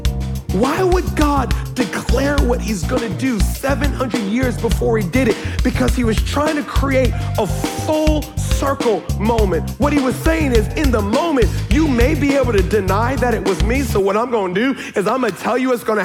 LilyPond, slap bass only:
\new Staff \with { instrumentName = "Slap bass" } { \clef bass \time 4/4 \key f \mixolydian \tempo 4 = 103 c,8. c,16 r16 c16 r16 c,16 r16 c,16 c8 r8 ces,8 | bes,,8. bes,,16 r16 bes,16 r16 bes,,16 r16 bes,,16 bes,8 r8 ges,,8 | f,,8. f,,16 r16 f,16 r16 f,,16 r16 f,,16 f,8 r8 aes,,8 | g,,8. g,,16 r16 g,16 r16 g,,16 r16 g,,16 g,8 r8 des,8 |
c,8. c,16 r16 c16 r16 c,16 f,,16 f,,16 f,8 r8 aes,,8 | g,,8 g,,8 r16 g,,16 g,8 g,,8 a,,8 r16 bes,,16 d,16 des,16 | }